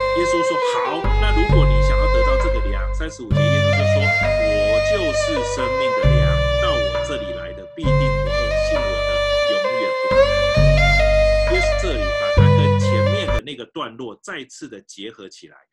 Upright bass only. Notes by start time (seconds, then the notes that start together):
Already playing: G1
1.04 G1
1.49 G1
3.31 G2
4.21 G1
6.04 B1
7.84 G1
10.11 G1
10.57 G1
12.37 G2
13.28 G1